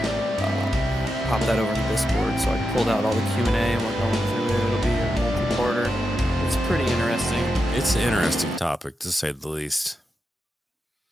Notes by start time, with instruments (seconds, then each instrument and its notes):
Already playing: picked electric bass A1
0.04 overdriven electric guitar C3 G3 C4 E4, soprano saxophone D5, snare, ride
0.38 picked electric bass G2, overdriven electric guitar C3 G3 C4 E4, soprano saxophone E5, ride
0.72 picked electric bass C2, overdriven electric guitar C3 G3 C4 E4, kick, ride
1.07 overdriven electric guitar C3 G3 C4 E4, soprano saxophone E5, ride
1.24 picked electric bass C2
1.41 overdriven electric guitar C3 G3 C4 E4, snare, ride
1.75 picked electric bass C2, overdriven electric guitar C3 G3 C4 E4, ride
2.09 picked electric bass A1, overdriven electric guitar C3 G3 C4 E4, soprano saxophone G5, kick, ride
2.43 overdriven electric guitar C3 G3 C4 E4, kick, ride
2.60 picked electric bass A1
2.77 overdriven electric guitar C3 G3 C4 E4, snare, ride
3.11 picked electric bass G2, overdriven electric guitar C3 G3 C4 E4, ride
3.45 picked electric bass G1, overdriven electric guitar G2 D3 G3 B3 D4, tonewheel organ D4 G4 D5 B5, soprano saxophone B4, kick, ride
3.79 overdriven electric guitar G2 D3 G3 B3 D4, soprano saxophone B4, ride
3.98 picked electric bass G1
4.13 overdriven electric guitar G2 D3 G3 B3 D4, snare, ride
4.48 picked electric bass G1, overdriven electric guitar G2 D3 G3 B3 D4, ride
4.82 picked electric bass E1, overdriven electric guitar G2 D3 G3 B3 D4, soprano saxophone E5, kick, ride
5.17 overdriven electric guitar G2 D3 G3 B3 D4, soprano saxophone D5, kick, ride
5.34 picked electric bass E1
5.51 overdriven electric guitar G2 D3 G3 B3 D4, snare, ride
5.85 picked electric bass G1, overdriven electric guitar G2 D3 G3 B3 D4, soprano saxophone C5, ride
6.18 picked electric bass F1, overdriven electric guitar F2 C3 F3 A3 C4, tonewheel organ C4 F4 A4 C5, kick, ride
6.53 overdriven electric guitar F2 C3 F3 A3 C4, kick, ride
6.70 picked electric bass F1
6.87 overdriven electric guitar F2 C3 F3 A3 C4, snare, ride
7.20 picked electric bass F1, overdriven electric guitar F2 C3 F3 A3 C4, ride
7.55 picked electric bass D2, overdriven electric guitar F2 C3 F3 A3 C4, kick, ride
7.89 overdriven electric guitar F2 C3 F3 A3 C4, kick, ride
8.06 picked electric bass D2
8.23 overdriven electric guitar F2 C3 F3 A3 C4, snare, ride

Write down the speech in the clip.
um, popped that over in the Discord, so I pulled out all the Q and A and we're going through it. It'll be a multi-parter. It's pretty interesting. It's an interesting topic to say the least.